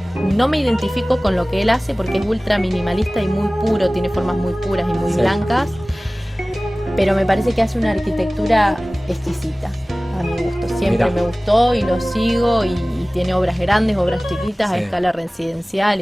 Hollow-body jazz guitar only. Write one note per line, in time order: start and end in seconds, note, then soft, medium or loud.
0.15 0.29 D#3 medium
0.15 0.29 C#4 medium
0.15 0.30 G4 medium
0.15 0.30 C5 medium
2.07 2.21 F#3 medium
2.07 2.21 C4 medium
2.07 2.22 F4 medium
3.67 3.95 F#3 soft
3.67 3.96 C4 soft
3.67 3.96 F4 medium
4.15 4.43 F#3 medium
4.15 4.43 C4 medium
4.15 4.44 F4 medium
4.94 5.08 F#3 medium
4.94 5.09 C4 medium
4.94 5.09 F4 medium
6.86 7.00 F#3 medium
6.86 7.00 C4 medium
6.86 7.01 F4 medium
7.34 7.48 F#3 medium
7.34 7.48 C4 medium
7.34 7.49 F4 medium
8.77 8.92 F#3 medium
8.77 8.92 C4 medium
8.77 8.92 F4 medium
9.89 10.17 B3 medium
9.89 10.18 F4 medium
9.89 10.18 A#4 medium
10.69 10.84 B3 medium
10.69 10.84 F4 medium
10.69 10.84 A#4 medium
11.81 12.10 F#3 medium
11.81 12.10 C4 medium
11.81 12.10 F4 medium
12.60 12.75 F#3 medium
12.60 12.75 C4 medium
12.60 12.76 F4 medium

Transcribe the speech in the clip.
no me identifico con lo que él hace porque es ultra minimalista y muy puro, tiene formas muy puras y muy Sí. blancas. Pero me parece que hace una arquitectura exquisita a mi gusto. Siempre Mirá. me gustó y lo sigo y, y tiene obras grandes, obras chiquitas a escala residencial